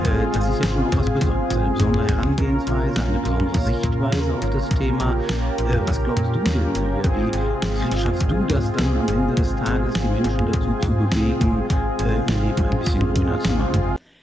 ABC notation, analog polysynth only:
X:1
M:4/4
L:1/8
Q:1/4=103
K:Bbdor
V:1 name="Analog polysynth"
[CFA]8 | [DFB]8- | [DFB]8 | [CFA]8- |
[CFA]8 | [CFA]8 |]